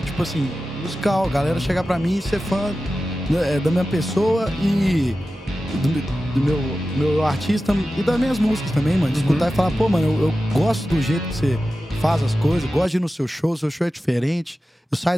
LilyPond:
<<
  \new Staff \with { instrumentName = "Tonewheel organ" } { \time 4/4 \key fis \minor \tempo 4 = 75 << { <cis' cis''>1 | fis1 | b1 | <a b'>1 | } \\ { gis'1~ | gis'1~ | gis'1 | e'1 | } >> }
  \new Staff \with { instrumentName = "Distorted electric guitar" } { \clef bass \time 4/4 \key fis \minor cis,4~ cis,16 r16 b,8 cis,8 r16 cis,8. fis,8 | fis,4~ fis,16 r16 e8 fis,8 r16 fis,8. b,8 | fis,4~ fis,16 r16 e8 e,8 cis16 d16 fis,8 e,16 a,16 | a,4~ a,16 r16 fis8 a,8 r16 a,8. d8 | }
  \new Staff \with { instrumentName = "Distorted electric guitar" } { \clef bass \time 4/4 \key fis \minor cis,4~ cis,16 r16 b,8 cis,8 r16 cis,8. fis,8 | fis,4~ fis,16 r16 e8 fis,8 r16 fis,8. b,8 | fis,4~ fis,16 r16 e8 e,8 cis16 d16 fis,8 e,16 a,16 | a,4~ a,16 r16 fis8 a,8 r16 a,8. d8 | }
  \new Staff \with { instrumentName = "Distorted electric guitar" } { \clef bass \time 4/4 \key fis \minor cis,4~ cis,16 r16 b,8 cis,8 r16 cis,8. fis,8 | fis,4~ fis,16 r16 e8 fis,8 r16 fis,8. b,8 | fis,4~ fis,16 r16 e8 e,8 cis16 d16 fis,8 e,16 a,16 | a,4~ a,16 r16 fis8 a,8 r16 a,8. d8 | }
  \new Staff \with { instrumentName = "Picked electric bass" } { \clef bass \time 4/4 \key fis \minor cis,,4~ cis,,16 r16 b,,8 cis,,8 r16 cis,,8. fis,,8 | fis,,4~ fis,,16 r16 e,8 fis,,8 r16 fis,,8. b,,8 | fis,,4~ fis,,16 r16 e,8 e,,8 cis,16 d,16 fis,,8 e,,16 a,,16 | a,,4~ a,,16 r16 fis,8 a,,8 r16 a,,8. d,8 | }
  \new DrumStaff \with { instrumentName = "Drums" } \drummode { \time 4/4 <cymc bd>8 cymc8 <cymc sn>8 <cymc bd>8 <cymc bd>8 cymc16 bd16 <cymc sn>8 <cymc bd>8 | <cymc bd>8 cymc8 <cymc sn>8 <cymc bd>8 <cymc bd>8 cymc16 bd16 <cymc sn>8 <cymc bd>8 | <cymc bd>8 cymc8 <cymc sn>8 <cymc bd>8 sn8 tommh16 tommh16 toml8 tomfh16 tomfh16 | <cymc bd>8 cymc8 <cymc sn>8 <cymc bd>8 <cymc bd>8 cymc16 bd16 <cymc sn>8 <cymc bd>8 | }
>>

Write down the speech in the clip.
Tipo assim, musical. Galera chegar pra mim e ser fã né, é, da minha pessoa e do, do meu, do meu artista e das minhas músicas também, mano. Escutar e falar, pô, mano, eu, eu gosto do jeito que você faz as coisas, gosto de ir no seu show, seu show é diferente, eu saio